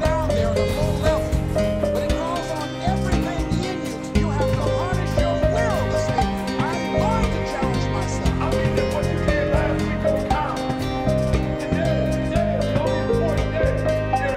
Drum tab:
SH |x-----------x-----x-----x-----------x-----x-----x-----------x--------x--x-----------x-----x-----|x-----------x--x--x--x--x-----------x---x-x-x---x-----------x-----x-----x-----------x-----x-----|x-----------x--x--x--x--------------x-----x-----x-----------------x-----x-----------x-----x-----|x-----------x-----x--x--x--x--------------x-----x-----------x-----x-----x-----------x-----x-----|
SD |------------------------------------------------r-----------------------------------------------|------------------------------------------------r-----------------------------------------------|------------------------------------------------------------------------------------------------|------------------------------------------------r-----------------------------------------------|
T2 |------------------------------------------------------------------------------------------------|------------------------------------------------------------------------------------------------|------------------o-----------------------------------------------------------------------o-----|------------------o-----------------------------------------------o-----------------------------|
BD |o-----------------------------------------------o-----------o-----------------------------------|o-----------------------------------------------o-----------o-----------------------------------|o-----------------------------------------------o-----------o-----------------------------------|o-----------------------------------------------o-----------------------------------------------|

SH |x-----------x-----x-----x-----------x-----x-----x-----------x-----------x-----------x-----x-----|x-----------x-----x-----x-----------x---x-x-x---x-----------x-----x-----x-----------x-----x-----|x-----------x-----x-----x-----------x-----x-----x-----------x-----x-----x-----------x-----x-----|
SD |------------------------------------------------r-----------------------------------------------|------------------------------------------------r-----------------------------------------------|------------------------------------------------r-----------------------------------------------|
T2 |------------------o-----------------------------------------------------------------------------|o-----------------o-----------------------------------------------o-----------------------------|------------------o-----------------------------------------------------------------------------|
BD |o-----------------------------------------------o-----------o-----------------------------------|o-----------------------------------------------o-----------------------------------------------|o-----------------------------------------------o-----------o-----------------------------------|